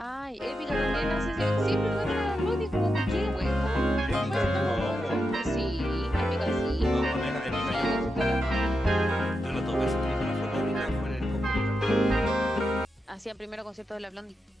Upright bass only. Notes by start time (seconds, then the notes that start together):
0.70 F1
1.37 G#1
2.05 D#2
2.73 G#1
3.07 C2
3.41 C#2
4.10 G#2
4.43 F#2
4.78 G2
5.32 muted upright bass stroke
5.45 C2
6.13 F2
6.58 G2
6.69 C#2
6.81 D2
7.36 muted upright bass stroke
7.48 G1
8.04 A#1
8.17 C2
8.85 F2
9.52 C2
10.20 G#1
10.88 C2
11.55 G#1
12.10 A1
12.22 D#2